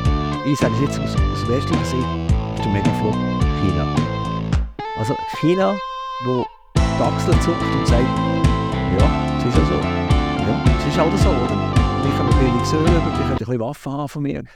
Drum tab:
CC |--------|--------|--------|x-------|
RD |--------|--------|--------|xxxxxxxx|
HH |xxxxxxxx|xxxxxxxx|--------|--------|
CP |--------|--------|x-------|--------|
SD |--o---o-|--o---o-|--------|--o---o-|
BD |o---o---|o---o---|o-------|o-o-o-o-|

CC |--------|--------|
RD |xxxxxxxx|xxxxxxxx|
HH |--------|--------|
CP |--------|--------|
SD |--o---oo|--o---o-|
BD |o-o-o-o-|o-o-o-o-|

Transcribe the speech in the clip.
ich sage es jetzt aus, aus westlicher Sicht, ist der Megaflop China. Also China, wo die Achsel zuckt und sagt, ja, es ist ja so. Ja, es ist halt so, oder? Wir kommen billig Öl über, die können ein bisschen Waffen haben von mir.